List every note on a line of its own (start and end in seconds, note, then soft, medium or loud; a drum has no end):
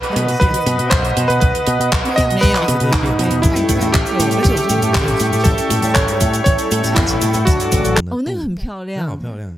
0.00 0.38 B4 loud
0.00 3.40 D#5 medium
0.00 3.40 F#5 medium
0.00 3.40 B5 medium
0.00 3.40 D#6 medium
0.00 closed hi-hat medium
0.16 0.34 B2 loud
0.16 closed hi-hat loud
0.28 closed hi-hat medium
0.40 0.50 B1 medium
0.40 0.92 B4 loud
0.40 kick loud
0.40 closed hi-hat medium
0.54 closed hi-hat medium
0.66 0.75 B2 medium
0.66 closed hi-hat medium
0.79 0.88 B2 medium
0.79 closed hi-hat soft
0.90 1.10 B1 medium
0.90 1.30 C5 loud
0.90 kick loud
0.90 clap loud
0.90 closed hi-hat medium
1.05 closed hi-hat medium
1.17 1.26 B2 medium
1.17 closed hi-hat loud
1.28 1.38 B2 medium
1.28 1.39 B4 loud
1.28 closed hi-hat soft
1.40 1.51 B1 loud
1.40 1.88 B4 medium
1.40 kick loud
1.40 closed hi-hat medium
1.55 closed hi-hat medium
1.67 1.76 B2 loud
1.67 closed hi-hat medium
1.80 1.89 B2 loud
1.80 closed hi-hat medium
1.92 2.01 B1 medium
1.92 kick loud
1.92 clap loud
1.92 closed hi-hat medium
2.05 closed hi-hat medium
2.16 2.36 B2 medium
2.16 2.43 D#5 loud
2.16 kick medium
2.16 closed hi-hat medium
2.30 closed hi-hat medium
2.41 2.52 B1 medium
2.41 2.94 B4 loud
2.41 kick loud
2.41 closed hi-hat medium
2.55 clap soft
2.55 closed hi-hat medium
2.68 2.77 B2 medium
2.68 closed hi-hat medium
2.80 2.90 B2 medium
2.80 closed hi-hat soft
2.92 3.11 B1 medium
2.92 3.44 D#4 medium
2.92 kick loud
2.92 clap loud
2.92 closed hi-hat medium
3.06 closed hi-hat medium
3.18 3.27 B2 medium
3.18 closed hi-hat medium
3.31 3.40 B2 medium
3.31 closed hi-hat medium
3.42 3.53 A1 loud
3.42 3.78 G3 medium
3.42 3.78 C#4 medium
3.42 3.95 E4 medium
3.42 3.78 E4 medium
3.42 3.78 A4 loud
3.42 8.00 A4 medium
3.42 7.43 E5 medium
3.42 7.43 G5 medium
3.42 7.43 C#6 medium
3.42 kick loud
3.42 closed hi-hat medium
3.42 cabasa medium
3.56 closed hi-hat soft
3.56 cabasa soft
3.69 3.78 A2 loud
3.69 kick medium
3.69 closed hi-hat loud
3.69 cabasa medium
3.81 3.90 A2 loud
3.81 4.16 G3 loud
3.81 4.16 C#4 medium
3.81 4.16 E4 medium
3.81 4.16 A4 loud
3.81 closed hi-hat soft
3.81 cabasa soft
3.92 4.03 A1 medium
3.92 4.41 G4 loud
3.92 kick loud
3.92 clap loud
3.92 closed hi-hat medium
3.92 cabasa medium
4.06 closed hi-hat medium
4.06 cabasa soft
4.19 4.37 A2 loud
4.19 4.41 G3 medium
4.19 4.41 C#4 medium
4.19 4.41 E4 medium
4.19 4.41 A4 loud
4.19 closed hi-hat loud
4.19 cabasa medium
4.31 closed hi-hat medium
4.31 cabasa soft
4.43 4.53 A1 medium
4.43 4.67 G3 medium
4.43 4.67 C#4 medium
4.43 4.67 E4 medium
4.43 4.92 G4 medium
4.43 4.67 A4 loud
4.43 kick loud
4.43 closed hi-hat medium
4.43 cabasa medium
4.57 closed hi-hat medium
4.57 cabasa soft
4.69 4.79 A2 medium
4.69 5.04 G3 loud
4.69 5.04 C#4 medium
4.69 5.04 E4 medium
4.69 5.04 A4 loud
4.69 closed hi-hat medium
4.69 cabasa medium
4.82 4.91 A2 medium
4.82 closed hi-hat medium
4.82 cabasa soft
4.93 5.13 A1 medium
4.93 5.46 G4 medium
4.93 kick loud
4.93 clap loud
4.93 closed hi-hat medium
4.93 cabasa medium
5.07 5.25 G3 medium
5.07 5.25 C#4 medium
5.07 5.25 E4 medium
5.07 5.25 A4 loud
5.07 closed hi-hat medium
5.07 cabasa soft
5.20 5.29 A2 medium
5.20 closed hi-hat medium
5.20 cabasa medium
5.33 5.42 A2 medium
5.33 closed hi-hat soft
5.33 cabasa soft
5.44 5.54 A1 medium
5.44 5.80 G3 loud
5.44 5.80 C#4 medium
5.44 5.80 E4 medium
5.44 5.96 A4 loud
5.44 5.80 A4 loud
5.44 kick loud
5.44 closed hi-hat medium
5.44 cabasa medium
5.58 closed hi-hat medium
5.58 cabasa soft
5.70 5.80 A2 loud
5.70 closed hi-hat loud
5.70 cabasa medium
5.82 5.92 A2 loud
5.82 6.18 G3 loud
5.82 6.18 C#4 medium
5.82 6.18 E4 medium
5.82 6.18 A4 loud
5.82 closed hi-hat medium
5.82 cabasa medium
5.94 6.05 A1 medium
5.94 6.43 C#5 loud
5.94 kick loud
5.94 clap loud
5.94 closed hi-hat medium
5.94 cabasa medium
6.08 closed hi-hat medium
6.08 cabasa soft
6.21 6.39 A2 loud
6.21 6.43 G3 medium
6.21 6.43 C#4 medium
6.21 6.43 E4 medium
6.21 6.43 A4 loud
6.21 kick medium
6.21 closed hi-hat medium
6.21 cabasa medium
6.33 closed hi-hat medium
6.33 cabasa soft
6.44 6.55 A1 medium
6.44 6.68 G3 medium
6.44 6.68 C#4 medium
6.44 6.68 E4 medium
6.44 6.68 A4 loud
6.44 6.97 C#5 loud
6.44 kick loud
6.44 closed hi-hat medium
6.44 cabasa medium
6.58 closed hi-hat medium
6.58 cabasa soft
6.71 6.80 A2 medium
6.71 7.06 G3 medium
6.71 7.06 C#4 medium
6.71 7.06 E4 medium
6.71 7.06 A4 loud
6.71 closed hi-hat loud
6.71 cabasa medium
6.84 6.93 A2 medium
6.84 closed hi-hat soft
6.84 cabasa soft
6.95 7.15 A1 loud
6.95 7.48 E4 medium
6.95 kick loud
6.95 clap loud
6.95 closed hi-hat medium
6.95 cabasa medium
7.08 7.27 G3 medium
7.08 7.27 C#4 medium
7.08 7.27 E4 medium
7.08 7.27 A4 loud
7.08 closed hi-hat medium
7.08 cabasa soft
7.21 7.31 A2 medium
7.21 closed hi-hat medium
7.21 cabasa medium
7.34 7.43 A2 medium
7.34 closed hi-hat medium
7.34 cabasa soft
7.45 7.56 D2 loud
7.45 7.82 F#3 medium
7.45 7.82 A3 medium
7.45 7.82 D4 medium
7.45 7.98 F#4 medium
7.45 7.82 A4 loud
7.45 8.00 D5 medium
7.45 8.00 F#5 medium
7.45 8.00 D6 medium
7.45 kick loud
7.45 closed hi-hat medium
7.45 cabasa medium
7.60 closed hi-hat medium
7.60 cabasa soft
7.72 7.81 A1 loud
7.72 kick medium
7.72 closed hi-hat loud
7.72 cabasa medium
7.85 7.94 A1 loud
7.85 8.00 F#3 loud
7.85 8.00 A3 medium
7.85 8.00 D4 loud
7.85 8.00 A4 loud
7.85 closed hi-hat medium
7.85 cabasa soft
7.96 8.00 A4 medium
7.96 kick loud
7.96 clap loud
7.96 closed hi-hat medium